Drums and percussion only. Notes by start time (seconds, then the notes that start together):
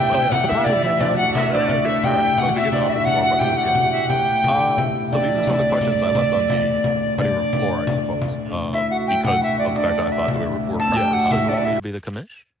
0.15 frame drum
0.32 frame drum
0.66 frame drum
1.01 frame drum
1.18 frame drum
1.35 frame drum
1.69 frame drum
2.04 frame drum
2.21 frame drum
2.38 frame drum
2.72 frame drum
3.07 frame drum
3.41 frame drum
3.58 frame drum
3.75 frame drum
3.92 frame drum
4.10 frame drum
4.27 frame drum
4.44 frame drum
4.78 frame drum
5.13 frame drum
5.30 frame drum
5.47 frame drum
5.81 frame drum
6.15 frame drum
6.32 frame drum
6.50 frame drum
6.84 frame drum
7.18 frame drum
7.53 frame drum
7.87 frame drum
8.04 frame drum
8.21 frame drum
8.56 frame drum
8.74 frame drum
8.91 frame drum
9.24 frame drum
9.59 frame drum
9.76 frame drum
9.94 frame drum
10.28 frame drum
10.62 frame drum
10.80 frame drum
10.97 frame drum
11.31 frame drum
11.48 frame drum